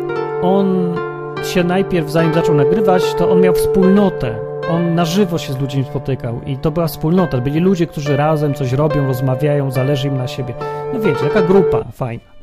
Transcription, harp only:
0, 0, Header, 1, 2, 480
1, 0, Start_track
1, 0, Key_signature, -1, "minor"
1, 0, Tempo, 813008
1, 808, Time_signature, 4, 2, 24, 8
1, 2729, Tempo, 836820
1, 3689, Tempo, 882353
1, 4649, Tempo, 851064
1, 5609, Tempo, 816327
1, 6825, End_track
2, 0, Start_track
2, 0, Title_t, "Harp"
2, 0, Program_c, 0, 46
2, 0, Note_on_c, 0, 65, 67
2, 0, Note_on_c, 0, 67, 65
2, 0, Note_on_c, 0, 69, 63
2, 53, Note_on_c, 0, 70, 53
2, 88, Note_off_c, 0, 69, 0
2, 92, Note_on_c, 0, 69, 66
2, 128, Note_off_c, 0, 70, 0
2, 565, Note_off_c, 0, 65, 0
2, 567, Note_on_c, 0, 65, 70
2, 804, Note_off_c, 0, 67, 0
2, 806, Note_on_c, 0, 67, 77
2, 1287, Note_off_c, 0, 69, 0
2, 1289, Note_on_c, 0, 69, 76
2, 1320, Note_off_c, 0, 67, 0
2, 1322, Note_on_c, 0, 67, 65
2, 1376, Note_off_c, 0, 69, 0
2, 1378, Note_on_c, 0, 69, 74
2, 1732, Note_on_c, 0, 70, 62
2, 1784, Note_off_c, 0, 69, 0
2, 1787, Note_on_c, 0, 69, 75
2, 1822, Note_off_c, 0, 70, 0
2, 2057, Note_off_c, 0, 65, 0
2, 2257, Note_on_c, 0, 72, 74
2, 2712, Note_off_c, 0, 67, 0
2, 2731, Note_on_c, 0, 74, 73
2, 3073, Note_off_c, 0, 69, 0
2, 3406, Note_off_c, 0, 72, 0
2, 4146, Note_off_c, 0, 74, 0
2, 4168, Note_on_c, 0, 72, 60
2, 4649, Note_on_c, 0, 74, 82
2, 5121, Note_off_c, 0, 72, 0
2, 5123, Note_on_c, 0, 72, 72
2, 5602, Note_off_c, 0, 74, 0
2, 5604, Note_on_c, 0, 74, 76
2, 6106, Note_on_c, 0, 69, 69
2, 6266, Note_off_c, 0, 72, 0
2, 6363, Note_on_c, 0, 70, 67
2, 6398, Note_off_c, 0, 69, 0
2, 6421, Note_on_c, 0, 69, 64
2, 6456, Note_off_c, 0, 70, 0
2, 6466, Note_on_c, 0, 67, 63
2, 6511, Note_off_c, 0, 69, 0
2, 6513, Note_on_c, 0, 69, 61
2, 6554, Note_off_c, 0, 69, 0
2, 6557, Note_on_c, 0, 69, 76
2, 6690, Note_off_c, 0, 74, 0
2, 6825, Note_off_c, 0, 67, 0
2, 6825, Note_off_c, 0, 69, 0
2, 6825, End_track
0, 0, End_of_file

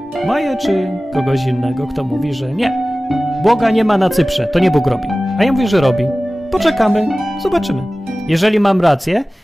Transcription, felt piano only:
0, 0, Header, 1, 2, 480
1, 0, Start_track
1, 0, Key_signature, 1, "major"
1, 0, Tempo, 995025
1, 536, Time_signature, 4, 2, 24, 8
1, 4016, End_track
2, 0, Start_track
2, 0, Title_t, "Felt piano"
2, 0, Program_c, 0, 0
2, 0, Control_c, 0, 64, 127
2, 0, Note_on_c, 0, 46, 58
2, 0, Note_on_c, 0, 62, 50
2, 60, Note_on_c, 0, 65, 51
2, 297, Note_off_c, 0, 62, 0
2, 304, Note_on_c, 0, 62, 52
2, 518, Note_off_c, 0, 46, 0
2, 523, Note_off_c, 0, 65, 0
2, 533, Note_off_c, 0, 62, 0
2, 540, Note_on_c, 0, 48, 62
2, 542, Control_c, 0, 64, 0
2, 626, Control_c, 0, 64, 127
2, 785, Note_on_c, 0, 60, 47
2, 1020, Note_on_c, 0, 62, 50
2, 1252, Note_off_c, 0, 60, 0
2, 1259, Note_on_c, 0, 60, 51
2, 1478, Note_off_c, 0, 48, 0
2, 1483, Note_off_c, 0, 62, 0
2, 1490, Note_off_c, 0, 60, 0
2, 1494, Note_on_c, 0, 50, 58
2, 1501, Control_c, 0, 64, 0
2, 1589, Control_c, 0, 64, 127
2, 1731, Note_on_c, 0, 60, 50
2, 1969, Note_on_c, 0, 66, 47
2, 2205, Note_off_c, 0, 60, 0
2, 2212, Note_on_c, 0, 60, 50
2, 2434, Note_off_c, 0, 50, 0
2, 2437, Note_off_c, 0, 66, 0
2, 2446, Note_off_c, 0, 60, 0
2, 2453, Note_on_c, 0, 43, 59
2, 2460, Control_c, 0, 64, 0
2, 2530, Control_c, 0, 64, 127
2, 2688, Note_on_c, 0, 55, 45
2, 2931, Note_on_c, 0, 59, 50
2, 3162, Note_off_c, 0, 55, 0
2, 3169, Note_on_c, 0, 55, 44
2, 3408, Note_on_c, 0, 62, 51
2, 3643, Note_off_c, 0, 55, 0
2, 3650, Note_on_c, 0, 55, 47
2, 3873, Note_off_c, 0, 59, 0
2, 3894, Note_on_c, 0, 59, 46
2, 4016, Note_off_c, 0, 43, 0
2, 4016, Note_off_c, 0, 55, 0
2, 4016, Note_off_c, 0, 59, 0
2, 4016, Note_off_c, 0, 62, 0
2, 4016, End_track
0, 0, End_of_file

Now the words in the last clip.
Moje czy kogoś innego, kto mówi, że nie. Boga nie ma na Cyprze, to nie Bóg robi. A ja mówię, że robi. Poczekamy, zobaczymy. Jeżeli mam rację,